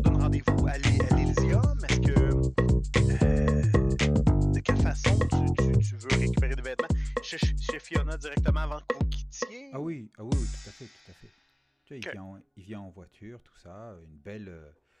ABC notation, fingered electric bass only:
X:1
M:4/4
L:1/16
Q:"Swing 16ths" 1/4=114
K:Flyd
V:1 name="Fingered electric bass" clef=bass
G,,,3 G,,,2 z E,,,2 F,,,2 C,,2 z2 B,,,2 | C,,3 B,,,2 z C,,2 D,,4 C,,2 D,,2 | G,,,3 G,,,2 z E,,,2 F,,,2 C,,2 z2 B,,,2 | z16 |
z16 | z16 | z16 |]